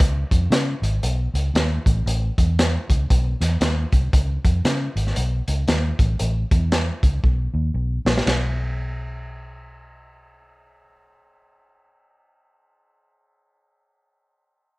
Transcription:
0.00 fingered electric bass C#2, kick, closed hi-hat
0.31 fingered electric bass F2, kick, closed hi-hat
0.50 fingered electric bass C#3, snare, closed hi-hat
0.82 fingered electric bass G#1, closed hi-hat
1.03 fingered electric bass B1, closed hi-hat
1.34 fingered electric bass C#2, closed hi-hat
1.54 fingered electric bass D#2, snare, closed hi-hat
1.86 fingered electric bass A1, kick, closed hi-hat
2.06 fingered electric bass A1, closed hi-hat
2.38 fingered electric bass E2, kick, closed hi-hat
2.59 snare, closed hi-hat
2.89 fingered electric bass C#2, kick, closed hi-hat
3.10 fingered electric bass B1, kick, closed hi-hat
3.41 fingered electric bass E2, snare, closed hi-hat
3.61 fingered electric bass D#2, snare, closed hi-hat
3.92 fingered electric bass C2, kick, closed hi-hat
4.13 fingered electric bass C#2, kick, closed hi-hat
4.45 fingered electric bass F2, kick, closed hi-hat
4.65 fingered electric bass C#3, snare, closed hi-hat
4.96 fingered electric bass G#1, closed hi-hat
5.07 snare
5.16 fingered electric bass B1, closed hi-hat
5.48 fingered electric bass C#2, closed hi-hat
5.68 fingered electric bass D#2, snare, closed hi-hat
5.99 fingered electric bass A1, kick, closed hi-hat
6.19 fingered electric bass A1, closed hi-hat
6.51 fingered electric bass E2, kick, closed hi-hat
6.72 snare, closed hi-hat
7.03 fingered electric bass C#2, kick, closed hi-hat
7.24 fingered electric bass B1, kick
7.54 fingered electric bass D#2
7.74 fingered electric bass B1
8.05 fingered electric bass A#1, snare
8.18 snare
8.26 fingered electric bass B1, snare, ride bell

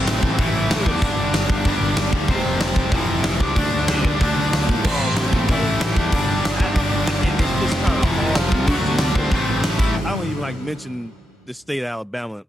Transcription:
Already playing: distorted electric guitar A2 E3 A3, lead electric guitar C4 C5
0.05 picked electric bass A1, snare, open hi-hat
0.22 picked electric bass A1, kick
0.38 picked electric bass A1, distorted electric guitar A2 E3 A3, lead electric guitar E3, kick, open hi-hat
0.43 lead electric guitar E4
0.55 picked electric bass A1
0.70 picked electric bass A1, lead electric guitar E3 E4, snare, open hi-hat
0.86 picked electric bass E2, lead electric guitar D4 D5, kick
1.02 picked electric bass G1, distorted electric guitar G2 D3 G3, kick, open hi-hat
1.17 picked electric bass G1
1.33 picked electric bass G1, snare, open hi-hat
1.49 picked electric bass G1, kick
1.65 picked electric bass G1, distorted electric guitar G2 D3 G3, kick, open hi-hat
1.81 picked electric bass G1
1.96 picked electric bass G1, snare, open hi-hat
2.12 picked electric bass D2, kick
2.28 picked electric bass F1, distorted electric guitar F2 C3 F3, lead electric guitar C4 C5, kick, open hi-hat
2.44 picked electric bass F1
2.60 picked electric bass F1, snare, open hi-hat
2.75 picked electric bass F1, kick
2.92 picked electric bass F1, distorted electric guitar F2 C3, lead electric guitar E3 E4, kick, open hi-hat
2.96 distorted electric guitar F3
3.08 picked electric bass F1
3.24 picked electric bass F1, lead electric guitar E3 E4, snare
3.40 picked electric bass C#2, lead electric guitar D4 D5, kick
3.56 picked electric bass D2, distorted electric guitar D3 A3 D4, kick, open hi-hat
3.73 picked electric bass D2
3.88 picked electric bass D2, snare, open hi-hat
4.04 picked electric bass D2, kick
4.21 picked electric bass D2, distorted electric guitar D3 A3 D4, kick, open hi-hat
4.36 picked electric bass D2
4.53 picked electric bass D2, snare, open hi-hat
4.69 picked electric bass A2, kick
4.84 picked electric bass A1, distorted electric guitar A2 E3 A3, lead electric guitar C4 C5, kick, crash
5.01 picked electric bass A1
5.16 picked electric bass A1, snare, open hi-hat
5.33 picked electric bass A1, kick
5.48 picked electric bass A1, distorted electric guitar A2 E3, lead electric guitar E3 E4, kick, open hi-hat
5.53 distorted electric guitar A3
5.65 picked electric bass A1
5.80 picked electric bass A1, lead electric guitar E3 E4, snare, open hi-hat
5.96 picked electric bass E2, lead electric guitar D4 D5, kick
6.12 picked electric bass G1, distorted electric guitar G2 D3 G3, kick, open hi-hat
6.29 picked electric bass G1
6.45 picked electric bass G1, snare, open hi-hat
6.60 picked electric bass G1, kick
6.75 picked electric bass G1, distorted electric guitar G2 D3, kick, open hi-hat
6.80 distorted electric guitar G3
6.92 picked electric bass G1
7.07 picked electric bass G1, snare, open hi-hat
7.23 picked electric bass D2, kick
7.39 picked electric bass F1, distorted electric guitar F2 C3 F3, lead electric guitar C4 C5, kick, open hi-hat
7.56 picked electric bass F1
7.71 picked electric bass F1, snare
7.87 picked electric bass F1, kick
8.02 picked electric bass F1, distorted electric guitar F2 C3, lead electric guitar E3 E4, kick, open hi-hat
8.06 distorted electric guitar F3
8.20 picked electric bass F1
8.35 picked electric bass F1, lead electric guitar F3 F4, snare, open hi-hat
8.51 picked electric bass C2, kick
8.67 picked electric bass D2, distorted electric guitar D3 A3, lead electric guitar F#3 F#4, kick, open hi-hat
8.72 distorted electric guitar D4
8.84 picked electric bass D2
8.98 picked electric bass D2, lead electric guitar D4 D5, snare, open hi-hat
9.14 picked electric bass D2, lead electric guitar C4 C5, kick
9.31 picked electric bass A1, distorted electric guitar A2 E3, kick, open hi-hat
9.35 distorted electric guitar A3
9.49 picked electric bass A1
9.63 picked electric bass A1, snare, open hi-hat
9.78 picked electric bass A1, distorted electric guitar A2 E3, lead electric guitar E4, kick, crash
9.82 distorted electric guitar A3

